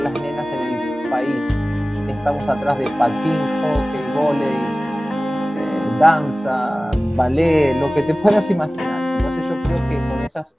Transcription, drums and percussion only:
0.15 cross-stick, closed hi-hat
0.60 cross-stick, closed hi-hat
1.05 closed hi-hat
1.50 kick, closed hi-hat
1.95 closed hi-hat
2.40 closed hi-hat
2.85 cross-stick, closed hi-hat
3.30 closed hi-hat
3.75 kick, closed hi-hat
6.93 kick, crash
7.38 ride
7.83 ride
8.29 snare, ride
8.74 ride
9.20 kick, ride
9.65 kick, ride
10.10 ride

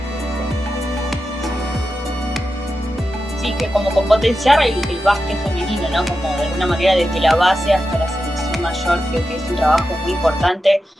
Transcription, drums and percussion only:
0.04 shaker
0.20 shaker
0.35 shaker
0.50 kick, shaker
0.66 low woodblock, shaker
0.81 shaker
0.97 low woodblock, shaker
1.13 finger snap, kick, shaker
1.28 shaker
1.44 low woodblock, shaker
1.59 shaker
1.74 kick, shaker
1.90 shaker
2.05 shaker
2.21 shaker
2.36 finger snap, kick, shaker
2.52 shaker
2.67 shaker
2.83 shaker
2.98 kick, shaker
3.14 low woodblock, shaker
3.29 shaker
3.45 low woodblock, shaker
3.60 finger snap, kick, shaker
3.75 shaker
3.90 low woodblock, shaker
4.06 shaker
4.22 kick, shaker
4.37 shaker
4.53 shaker
4.68 shaker
4.83 finger snap, kick, shaker
4.99 shaker
5.14 shaker
5.30 shaker
5.45 kick, shaker
5.61 low woodblock, shaker
5.76 shaker
5.92 low woodblock, shaker
6.07 finger snap, kick, shaker
6.22 shaker
6.38 low woodblock, shaker
6.53 shaker
6.69 kick, shaker
6.84 shaker
6.99 shaker
7.15 shaker
7.31 finger snap, kick, shaker
7.46 shaker
7.62 shaker
7.77 shaker
7.92 kick, shaker
8.08 low woodblock, shaker
8.23 shaker
8.39 low woodblock, shaker
8.54 finger snap, kick, shaker
8.70 shaker
8.85 low woodblock, shaker
9.01 shaker
9.16 kick, shaker
9.32 shaker
9.47 shaker
9.63 shaker
9.78 finger snap, kick, shaker
9.94 shaker
10.09 shaker
10.25 shaker
10.40 kick, shaker

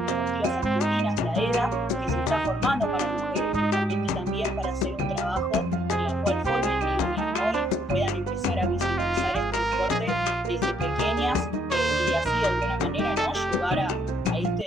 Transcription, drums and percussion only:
0.08 high bongo, high conga, maracas
0.27 high conga, maracas
0.44 high bongo, high conga, claves, maracas
0.62 high conga, maracas
0.81 high bongo, high conga, maracas
0.99 high conga, claves, maracas
1.17 high bongo, low bongo, high conga, maracas
1.35 high conga, maracas
1.53 high bongo, high conga, claves, maracas
1.71 high bongo, high conga, maracas
1.90 high bongo, high conga, maracas
2.08 high bongo, high conga, low conga, claves, maracas
2.27 high bongo, high conga, low conga, maracas
2.45 high bongo, high conga, maracas
2.63 high bongo, low bongo, high conga, claves, maracas
2.81 high conga, maracas
2.99 high bongo, high conga, maracas
3.17 high conga, maracas
3.35 high bongo, high conga, claves, maracas
3.54 high conga, maracas
3.72 high bongo, high conga, maracas
3.90 high conga, claves, maracas
4.08 high bongo, low bongo, high conga, maracas
4.26 high conga, maracas
4.44 high bongo, high conga, claves, maracas
4.63 high bongo, high conga, maracas
4.81 high bongo, high conga, maracas
4.99 high bongo, high conga, low conga, claves, maracas
5.17 high bongo, high conga, maracas
5.36 high bongo, high conga, maracas
5.54 high bongo, low bongo, high conga, claves, maracas
5.72 high conga, maracas
5.90 high bongo, maracas
6.08 high conga, maracas
6.26 high bongo, high conga, claves, maracas
6.44 high conga, maracas
6.63 high bongo, high conga, maracas
6.81 high conga, claves, maracas
6.99 high bongo, low bongo, high conga, maracas
7.17 high conga, maracas
7.35 high bongo, high conga, claves, maracas
7.54 high bongo, high conga, maracas
7.71 high bongo, high conga, maracas
7.90 high bongo, high conga, low conga, claves, maracas
8.08 high bongo, high conga, maracas
8.26 high bongo, high conga, maracas
8.44 high bongo, low bongo, high conga, claves, maracas
8.63 high conga, maracas
8.81 high bongo, high conga, maracas
8.99 high conga, maracas
9.17 high bongo, high conga, claves, maracas
9.35 high conga, maracas
9.54 high bongo, high conga, maracas
9.72 high conga, claves, maracas
9.90 high bongo, low bongo, high conga, maracas
10.07 high conga, maracas
10.26 high bongo, high conga, claves, maracas
10.44 high bongo, high conga, maracas
10.62 high bongo, high conga, maracas
10.81 high bongo, high conga, low conga, claves, maracas
10.98 high bongo, high conga, low conga, maracas
11.16 high bongo, high conga, maracas
11.34 high bongo, low bongo, high conga, claves, maracas
11.53 high conga, maracas
11.71 high bongo, high conga, maracas
11.89 high conga, maracas
12.07 high bongo, high conga, claves, maracas
12.26 high conga, maracas
12.44 high bongo, high conga, maracas
12.62 high conga, claves, maracas
12.80 high bongo, low bongo, high conga, maracas
12.98 high conga, maracas
13.16 high bongo, high conga, claves, maracas
13.35 high bongo, high conga, maracas
13.53 high bongo, high conga, maracas
13.71 high bongo, high conga, low conga, claves, maracas
13.89 high bongo, high conga, maracas
14.07 high bongo, high conga, maracas
14.26 high bongo, low bongo, high conga, claves, maracas
14.44 high conga, maracas

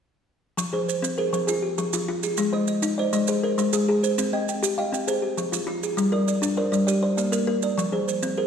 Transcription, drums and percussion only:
0.58 maracas
0.89 maracas
1.04 maracas
1.34 maracas
1.48 maracas
1.78 maracas
1.93 maracas
2.23 maracas
2.37 maracas
2.68 maracas
2.83 maracas
3.13 maracas
3.27 maracas
3.58 maracas
3.73 maracas
4.04 maracas
4.18 maracas
4.48 maracas
4.63 maracas
4.94 maracas
5.08 maracas
5.38 maracas
5.53 maracas
5.83 maracas
5.98 maracas
6.28 maracas
6.43 maracas
6.73 maracas
6.88 maracas
7.18 maracas
7.33 maracas
7.62 maracas
7.79 maracas
8.08 maracas
8.23 maracas

